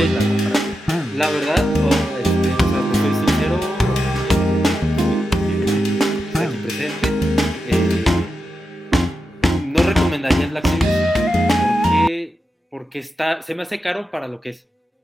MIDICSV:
0, 0, Header, 1, 7, 480
1, 0, Start_track
1, 0, Key_signature, -4, "minor"
1, 0, Tempo, 684932
1, 1816, Time_signature, 4, 2, 24, 8
1, 8461, End_track
2, 0, Start_track
2, 0, Title_t, "Flute"
2, 0, Program_c, 0, 73
2, 7584, Note_on_c, 0, 75, 75
2, 7899, Note_on_c, 0, 77, 72
2, 7910, Note_off_c, 0, 75, 0
2, 8054, Note_on_c, 0, 80, 80
2, 8065, Note_off_c, 0, 77, 0
2, 8299, Note_on_c, 0, 82, 90
2, 8309, Note_off_c, 0, 80, 0
2, 8461, Note_off_c, 0, 82, 0
2, 8461, End_track
3, 0, Start_track
3, 0, Title_t, "Tine electric piano"
3, 0, Program_c, 1, 4
3, 0, Note_on_c, 1, 56, 64
3, 0, Note_on_c, 1, 60, 65
3, 0, Note_on_c, 1, 63, 65
3, 0, Note_on_c, 1, 67, 83
3, 478, Note_off_c, 1, 56, 0
3, 478, Note_off_c, 1, 60, 0
3, 480, Note_off_c, 1, 63, 0
3, 481, Note_off_c, 1, 67, 0
3, 1095, Note_on_c, 1, 56, 74
3, 1098, Note_on_c, 1, 60, 68
3, 1098, Note_on_c, 1, 63, 64
3, 1104, Note_on_c, 1, 70, 80
3, 1387, Note_off_c, 1, 56, 0
3, 1388, Note_off_c, 1, 60, 0
3, 1388, Note_off_c, 1, 63, 0
3, 1392, Note_off_c, 1, 70, 0
3, 1572, Note_on_c, 1, 56, 81
3, 1575, Note_on_c, 1, 60, 74
3, 1578, Note_on_c, 1, 63, 67
3, 1582, Note_on_c, 1, 67, 78
3, 1724, Note_off_c, 1, 56, 0
3, 1726, Note_off_c, 1, 60, 0
3, 1727, Note_off_c, 1, 63, 0
3, 1729, Note_off_c, 1, 67, 0
3, 1817, Note_on_c, 1, 56, 66
3, 1820, Note_on_c, 1, 60, 65
3, 1820, Note_on_c, 1, 63, 64
3, 1822, Note_on_c, 1, 65, 86
3, 2398, Note_off_c, 1, 56, 0
3, 2400, Note_off_c, 1, 60, 0
3, 2400, Note_off_c, 1, 63, 0
3, 2401, Note_off_c, 1, 65, 0
3, 3013, Note_on_c, 1, 56, 79
3, 3014, Note_on_c, 1, 60, 75
3, 3017, Note_on_c, 1, 63, 74
3, 3018, Note_on_c, 1, 70, 83
3, 3304, Note_off_c, 1, 56, 0
3, 3305, Note_off_c, 1, 60, 0
3, 3307, Note_off_c, 1, 63, 0
3, 3307, Note_off_c, 1, 70, 0
3, 3484, Note_on_c, 1, 56, 85
3, 3487, Note_on_c, 1, 60, 72
3, 3488, Note_on_c, 1, 63, 71
3, 3492, Note_on_c, 1, 65, 82
3, 3639, Note_off_c, 1, 56, 0
3, 3641, Note_off_c, 1, 60, 0
3, 3641, Note_off_c, 1, 63, 0
3, 3643, Note_off_c, 1, 65, 0
3, 3730, Note_on_c, 1, 56, 76
3, 3734, Note_on_c, 1, 60, 62
3, 3734, Note_on_c, 1, 63, 68
3, 3736, Note_on_c, 1, 67, 77
3, 4314, Note_off_c, 1, 56, 0
3, 4316, Note_off_c, 1, 60, 0
3, 4316, Note_off_c, 1, 63, 0
3, 4317, Note_off_c, 1, 67, 0
3, 4922, Note_on_c, 1, 56, 80
3, 4923, Note_on_c, 1, 60, 68
3, 4929, Note_on_c, 1, 63, 66
3, 4931, Note_on_c, 1, 70, 87
3, 5218, Note_off_c, 1, 56, 0
3, 5219, Note_off_c, 1, 60, 0
3, 5222, Note_off_c, 1, 63, 0
3, 5222, Note_off_c, 1, 70, 0
3, 5406, Note_on_c, 1, 56, 85
3, 5409, Note_on_c, 1, 60, 75
3, 5413, Note_on_c, 1, 63, 71
3, 5414, Note_on_c, 1, 67, 85
3, 5560, Note_off_c, 1, 56, 0
3, 5561, Note_off_c, 1, 60, 0
3, 5563, Note_off_c, 1, 63, 0
3, 5563, Note_off_c, 1, 67, 0
3, 5649, Note_on_c, 1, 63, 83
3, 5649, Note_on_c, 1, 65, 89
3, 5651, Note_on_c, 1, 60, 72
3, 5732, Note_off_c, 1, 63, 0
3, 5732, Note_off_c, 1, 65, 0
3, 5733, Note_off_c, 1, 60, 0
3, 6252, Note_on_c, 1, 63, 74
3, 6253, Note_on_c, 1, 60, 87
3, 6254, Note_on_c, 1, 65, 86
3, 6327, Note_off_c, 1, 60, 0
3, 6327, Note_off_c, 1, 63, 0
3, 6328, Note_off_c, 1, 65, 0
3, 6610, Note_on_c, 1, 65, 77
3, 6611, Note_on_c, 1, 60, 82
3, 6611, Note_on_c, 1, 63, 84
3, 6693, Note_off_c, 1, 60, 0
3, 6693, Note_off_c, 1, 65, 0
3, 6694, Note_off_c, 1, 63, 0
3, 6849, Note_on_c, 1, 60, 87
3, 6850, Note_on_c, 1, 63, 82
3, 6851, Note_on_c, 1, 65, 81
3, 6933, Note_off_c, 1, 60, 0
3, 6933, Note_off_c, 1, 63, 0
3, 6934, Note_off_c, 1, 65, 0
3, 6975, Note_on_c, 1, 63, 99
3, 6976, Note_on_c, 1, 60, 96
3, 6978, Note_on_c, 1, 65, 97
3, 7049, Note_off_c, 1, 63, 0
3, 7050, Note_off_c, 1, 60, 0
3, 7050, Note_off_c, 1, 65, 0
3, 7218, Note_on_c, 1, 65, 81
3, 7219, Note_on_c, 1, 60, 83
3, 7221, Note_on_c, 1, 63, 87
3, 7291, Note_off_c, 1, 60, 0
3, 7291, Note_off_c, 1, 65, 0
3, 7292, Note_off_c, 1, 63, 0
3, 7456, Note_on_c, 1, 60, 89
3, 7456, Note_on_c, 1, 65, 83
3, 7457, Note_on_c, 1, 63, 100
3, 7530, Note_off_c, 1, 60, 0
3, 7530, Note_off_c, 1, 65, 0
3, 7531, Note_off_c, 1, 63, 0
3, 7573, Note_on_c, 1, 56, 52
3, 7575, Note_on_c, 1, 58, 47
3, 7576, Note_on_c, 1, 63, 50
3, 7581, Note_on_c, 1, 67, 59
3, 7724, Note_off_c, 1, 56, 0
3, 7725, Note_off_c, 1, 58, 0
3, 7725, Note_off_c, 1, 63, 0
3, 7728, Note_off_c, 1, 67, 0
3, 7814, Note_on_c, 1, 56, 68
3, 7816, Note_on_c, 1, 58, 59
3, 7820, Note_on_c, 1, 63, 53
3, 7822, Note_on_c, 1, 65, 70
3, 7891, Note_off_c, 1, 56, 0
3, 7892, Note_off_c, 1, 58, 0
3, 7894, Note_off_c, 1, 63, 0
3, 7895, Note_off_c, 1, 65, 0
3, 7944, Note_on_c, 1, 56, 65
3, 7946, Note_on_c, 1, 58, 56
3, 7947, Note_on_c, 1, 63, 57
3, 7951, Note_on_c, 1, 68, 70
3, 8461, Note_off_c, 1, 56, 0
3, 8461, Note_off_c, 1, 58, 0
3, 8461, Note_off_c, 1, 63, 0
3, 8461, Note_off_c, 1, 68, 0
3, 8461, End_track
4, 0, Start_track
4, 0, Title_t, "Ambient pad"
4, 0, Program_c, 2, 92
4, 0, Note_on_c, 2, 51, 88
4, 0, Note_on_c, 2, 56, 66
4, 0, Note_on_c, 2, 67, 86
4, 7546, Note_off_c, 2, 51, 0
4, 7547, Note_off_c, 2, 56, 0
4, 7548, Note_off_c, 2, 67, 0
4, 8461, End_track
5, 0, Start_track
5, 0, Title_t, "Fingered electric bass"
5, 0, Program_c, 3, 33
5, 0, Note_on_c, 3, 41, 96
5, 95, Note_off_c, 3, 41, 0
5, 137, Note_on_c, 3, 44, 70
5, 332, Note_off_c, 3, 44, 0
5, 615, Note_on_c, 3, 53, 88
5, 746, Note_off_c, 3, 53, 0
5, 746, Note_on_c, 3, 44, 69
5, 940, Note_off_c, 3, 44, 0
5, 1227, Note_on_c, 3, 39, 91
5, 1420, Note_off_c, 3, 39, 0
5, 1579, Note_on_c, 3, 41, 83
5, 1773, Note_off_c, 3, 41, 0
5, 1821, Note_on_c, 3, 41, 94
5, 1922, Note_off_c, 3, 41, 0
5, 2059, Note_on_c, 3, 44, 86
5, 2252, Note_off_c, 3, 44, 0
5, 2298, Note_on_c, 3, 39, 95
5, 2401, Note_off_c, 3, 39, 0
5, 2423, Note_on_c, 3, 39, 65
5, 2514, Note_off_c, 3, 39, 0
5, 2664, Note_on_c, 3, 36, 82
5, 2949, Note_off_c, 3, 36, 0
5, 3019, Note_on_c, 3, 41, 78
5, 3315, Note_off_c, 3, 41, 0
5, 3379, Note_on_c, 3, 39, 77
5, 3575, Note_off_c, 3, 39, 0
5, 3731, Note_on_c, 3, 41, 110
5, 3927, Note_off_c, 3, 41, 0
5, 3967, Note_on_c, 3, 44, 79
5, 4164, Note_off_c, 3, 44, 0
5, 4447, Note_on_c, 3, 53, 84
5, 4574, Note_off_c, 3, 53, 0
5, 4574, Note_on_c, 3, 44, 76
5, 4771, Note_off_c, 3, 44, 0
5, 5057, Note_on_c, 3, 39, 82
5, 5253, Note_off_c, 3, 39, 0
5, 5407, Note_on_c, 3, 41, 97
5, 5604, Note_off_c, 3, 41, 0
5, 5652, Note_on_c, 3, 41, 98
5, 5747, Note_off_c, 3, 41, 0
5, 6261, Note_on_c, 3, 41, 79
5, 6344, Note_off_c, 3, 41, 0
5, 6613, Note_on_c, 3, 41, 92
5, 6708, Note_off_c, 3, 41, 0
5, 6855, Note_on_c, 3, 41, 89
5, 6949, Note_off_c, 3, 41, 0
5, 6981, Note_on_c, 3, 41, 104
5, 7064, Note_off_c, 3, 41, 0
5, 7224, Note_on_c, 3, 41, 78
5, 7306, Note_off_c, 3, 41, 0
5, 7464, Note_on_c, 3, 41, 89
5, 7546, Note_off_c, 3, 41, 0
5, 7575, Note_on_c, 3, 41, 84
5, 7769, Note_off_c, 3, 41, 0
5, 7946, Note_on_c, 3, 41, 73
5, 8140, Note_off_c, 3, 41, 0
5, 8302, Note_on_c, 3, 41, 75
5, 8461, Note_off_c, 3, 41, 0
5, 8461, End_track
6, 0, Start_track
6, 0, Title_t, "Muted fingered electric bass strokes"
6, 509, Note_on_c, 9, 29, 32
6, 579, Note_off_c, 9, 29, 0
6, 1944, Note_on_c, 9, 29, 40
6, 2014, Note_off_c, 9, 29, 0
6, 2536, Note_on_c, 9, 29, 40
6, 2606, Note_off_c, 9, 29, 0
6, 4338, Note_on_c, 9, 29, 29
6, 4408, Note_off_c, 9, 29, 0
6, 8461, End_track
7, 0, Start_track
7, 0, Title_t, "Drums"
7, 143, Note_on_c, 9, 44, 70
7, 143, Note_on_c, 9, 51, 53
7, 213, Note_off_c, 9, 44, 0
7, 213, Note_off_c, 9, 51, 0
7, 272, Note_on_c, 9, 51, 67
7, 342, Note_off_c, 9, 51, 0
7, 382, Note_on_c, 9, 38, 99
7, 382, Note_on_c, 9, 51, 69
7, 452, Note_off_c, 9, 38, 0
7, 452, Note_off_c, 9, 51, 0
7, 625, Note_on_c, 9, 44, 70
7, 625, Note_on_c, 9, 51, 59
7, 695, Note_off_c, 9, 44, 0
7, 695, Note_off_c, 9, 51, 0
7, 860, Note_on_c, 9, 51, 90
7, 930, Note_off_c, 9, 51, 0
7, 989, Note_on_c, 9, 38, 30
7, 1059, Note_off_c, 9, 38, 0
7, 1099, Note_on_c, 9, 36, 86
7, 1099, Note_on_c, 9, 44, 88
7, 1099, Note_on_c, 9, 51, 61
7, 1169, Note_off_c, 9, 36, 0
7, 1169, Note_off_c, 9, 44, 0
7, 1169, Note_off_c, 9, 51, 0
7, 1228, Note_on_c, 9, 51, 53
7, 1298, Note_off_c, 9, 51, 0
7, 1340, Note_on_c, 9, 38, 95
7, 1340, Note_on_c, 9, 51, 76
7, 1410, Note_off_c, 9, 38, 0
7, 1410, Note_off_c, 9, 51, 0
7, 1574, Note_on_c, 9, 44, 87
7, 1574, Note_on_c, 9, 51, 58
7, 1644, Note_off_c, 9, 44, 0
7, 1644, Note_off_c, 9, 51, 0
7, 1706, Note_on_c, 9, 51, 57
7, 1776, Note_off_c, 9, 51, 0
7, 1818, Note_on_c, 9, 36, 108
7, 1820, Note_on_c, 9, 51, 87
7, 1888, Note_off_c, 9, 36, 0
7, 1890, Note_off_c, 9, 51, 0
7, 2059, Note_on_c, 9, 38, 27
7, 2059, Note_on_c, 9, 44, 80
7, 2059, Note_on_c, 9, 51, 60
7, 2129, Note_off_c, 9, 38, 0
7, 2129, Note_off_c, 9, 44, 0
7, 2129, Note_off_c, 9, 51, 0
7, 2296, Note_on_c, 9, 38, 105
7, 2296, Note_on_c, 9, 51, 76
7, 2366, Note_off_c, 9, 38, 0
7, 2366, Note_off_c, 9, 51, 0
7, 2534, Note_on_c, 9, 44, 75
7, 2534, Note_on_c, 9, 51, 53
7, 2604, Note_off_c, 9, 44, 0
7, 2604, Note_off_c, 9, 51, 0
7, 2664, Note_on_c, 9, 36, 84
7, 2664, Note_on_c, 9, 51, 57
7, 2734, Note_off_c, 9, 36, 0
7, 2734, Note_off_c, 9, 51, 0
7, 2775, Note_on_c, 9, 51, 81
7, 2845, Note_off_c, 9, 51, 0
7, 2906, Note_on_c, 9, 38, 29
7, 2976, Note_off_c, 9, 38, 0
7, 3016, Note_on_c, 9, 36, 87
7, 3018, Note_on_c, 9, 44, 89
7, 3018, Note_on_c, 9, 51, 60
7, 3086, Note_off_c, 9, 36, 0
7, 3088, Note_off_c, 9, 44, 0
7, 3088, Note_off_c, 9, 51, 0
7, 3257, Note_on_c, 9, 38, 99
7, 3257, Note_on_c, 9, 51, 70
7, 3327, Note_off_c, 9, 38, 0
7, 3327, Note_off_c, 9, 51, 0
7, 3492, Note_on_c, 9, 44, 81
7, 3492, Note_on_c, 9, 51, 54
7, 3562, Note_off_c, 9, 44, 0
7, 3562, Note_off_c, 9, 51, 0
7, 3729, Note_on_c, 9, 51, 76
7, 3732, Note_on_c, 9, 36, 99
7, 3799, Note_off_c, 9, 51, 0
7, 3802, Note_off_c, 9, 36, 0
7, 3974, Note_on_c, 9, 38, 31
7, 3974, Note_on_c, 9, 44, 77
7, 3974, Note_on_c, 9, 51, 62
7, 4044, Note_off_c, 9, 38, 0
7, 4044, Note_off_c, 9, 44, 0
7, 4044, Note_off_c, 9, 51, 0
7, 4100, Note_on_c, 9, 51, 61
7, 4170, Note_off_c, 9, 51, 0
7, 4209, Note_on_c, 9, 38, 92
7, 4209, Note_on_c, 9, 51, 66
7, 4279, Note_off_c, 9, 38, 0
7, 4279, Note_off_c, 9, 51, 0
7, 4451, Note_on_c, 9, 44, 86
7, 4451, Note_on_c, 9, 51, 55
7, 4521, Note_off_c, 9, 44, 0
7, 4521, Note_off_c, 9, 51, 0
7, 4692, Note_on_c, 9, 51, 87
7, 4762, Note_off_c, 9, 51, 0
7, 4820, Note_on_c, 9, 38, 30
7, 4890, Note_off_c, 9, 38, 0
7, 4932, Note_on_c, 9, 36, 95
7, 4932, Note_on_c, 9, 44, 85
7, 4932, Note_on_c, 9, 51, 65
7, 5002, Note_off_c, 9, 36, 0
7, 5002, Note_off_c, 9, 44, 0
7, 5002, Note_off_c, 9, 51, 0
7, 5058, Note_on_c, 9, 51, 57
7, 5128, Note_off_c, 9, 51, 0
7, 5172, Note_on_c, 9, 38, 93
7, 5172, Note_on_c, 9, 51, 79
7, 5242, Note_off_c, 9, 38, 0
7, 5242, Note_off_c, 9, 51, 0
7, 5413, Note_on_c, 9, 44, 86
7, 5413, Note_on_c, 9, 51, 64
7, 5483, Note_off_c, 9, 44, 0
7, 5483, Note_off_c, 9, 51, 0
7, 5539, Note_on_c, 9, 51, 62
7, 5609, Note_off_c, 9, 51, 0
7, 5651, Note_on_c, 9, 36, 88
7, 5651, Note_on_c, 9, 38, 86
7, 5721, Note_off_c, 9, 36, 0
7, 5721, Note_off_c, 9, 38, 0
7, 6260, Note_on_c, 9, 36, 93
7, 6262, Note_on_c, 9, 38, 95
7, 6330, Note_off_c, 9, 36, 0
7, 6332, Note_off_c, 9, 38, 0
7, 6613, Note_on_c, 9, 36, 92
7, 6615, Note_on_c, 9, 38, 97
7, 6683, Note_off_c, 9, 36, 0
7, 6685, Note_off_c, 9, 38, 0
7, 6852, Note_on_c, 9, 38, 95
7, 6853, Note_on_c, 9, 36, 101
7, 6922, Note_off_c, 9, 38, 0
7, 6923, Note_off_c, 9, 36, 0
7, 6982, Note_on_c, 9, 36, 94
7, 6982, Note_on_c, 9, 38, 88
7, 7052, Note_off_c, 9, 36, 0
7, 7052, Note_off_c, 9, 38, 0
7, 7221, Note_on_c, 9, 38, 99
7, 7222, Note_on_c, 9, 36, 102
7, 7291, Note_off_c, 9, 38, 0
7, 7293, Note_off_c, 9, 36, 0
7, 7464, Note_on_c, 9, 36, 82
7, 7467, Note_on_c, 9, 38, 77
7, 7534, Note_off_c, 9, 36, 0
7, 7537, Note_off_c, 9, 38, 0
7, 7574, Note_on_c, 9, 49, 85
7, 7575, Note_on_c, 9, 36, 99
7, 7644, Note_off_c, 9, 49, 0
7, 7645, Note_off_c, 9, 36, 0
7, 7816, Note_on_c, 9, 36, 64
7, 7816, Note_on_c, 9, 44, 72
7, 7816, Note_on_c, 9, 51, 52
7, 7886, Note_off_c, 9, 36, 0
7, 7886, Note_off_c, 9, 44, 0
7, 7886, Note_off_c, 9, 51, 0
7, 7946, Note_on_c, 9, 51, 52
7, 8016, Note_off_c, 9, 51, 0
7, 8056, Note_on_c, 9, 38, 96
7, 8056, Note_on_c, 9, 51, 71
7, 8126, Note_off_c, 9, 38, 0
7, 8126, Note_off_c, 9, 51, 0
7, 8296, Note_on_c, 9, 44, 64
7, 8296, Note_on_c, 9, 51, 48
7, 8366, Note_off_c, 9, 44, 0
7, 8366, Note_off_c, 9, 51, 0
7, 8461, End_track
0, 0, End_of_file